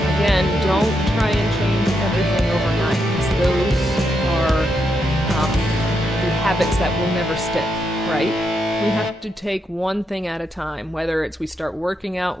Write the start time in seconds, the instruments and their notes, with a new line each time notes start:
Already playing: lead electric guitar A4
0.02 fingered electric bass D2, distorted electric guitar D3 A3 D4
0.27 fingered electric bass D2, distorted electric guitar D3 A3 D4, kick, open hi-hat
0.54 fingered electric bass D2
0.81 fingered electric bass D2, distorted electric guitar D3 A3 D4, snare, open hi-hat
1.07 fingered electric bass A2, distorted electric guitar D3 A3 D4, kick
1.20 kick
1.33 fingered electric bass A1, distorted electric guitar A2 E3 A3, kick, open hi-hat
1.60 fingered electric bass A1
1.86 fingered electric bass G1, distorted electric guitar A2 E3 A3, snare, open hi-hat
2.12 fingered electric bass A1, distorted electric guitar A2 E3 A3, lead electric guitar D5
2.38 fingered electric bass A1, distorted electric guitar A2 E3 A3, kick, open hi-hat
2.64 fingered electric bass A1, lead electric guitar A4
2.80 lead electric guitar G4
2.91 distorted electric guitar A2 E3 A3, fingered electric bass A2, snare, open hi-hat
3.18 fingered electric bass B1, distorted electric guitar A2 E3 A3
3.31 lead electric guitar A4, kick
3.43 fingered electric bass C2, distorted electric guitar C3 G3 C4, kick, open hi-hat
3.60 lead electric guitar C5
3.70 fingered electric bass C2, kick, snare
3.96 fingered electric bass C2, distorted electric guitar C3 G3 C4, lead electric guitar C5, snare, open hi-hat
4.22 fingered electric bass C2, distorted electric guitar C3 G3 C4
4.49 fingered electric bass C2, distorted electric guitar C3 G3 C4, kick, open hi-hat
4.76 fingered electric bass C2
5.01 fingered electric bass C2, distorted electric guitar C3 G3 C4, high tom
5.27 fingered electric bass G#1, distorted electric guitar C3 G3 C4, snare
5.42 snare
5.53 fingered electric bass A1, distorted electric guitar A2 E3, kick, crash
5.57 distorted electric guitar A3
6.60 snare
6.72 kick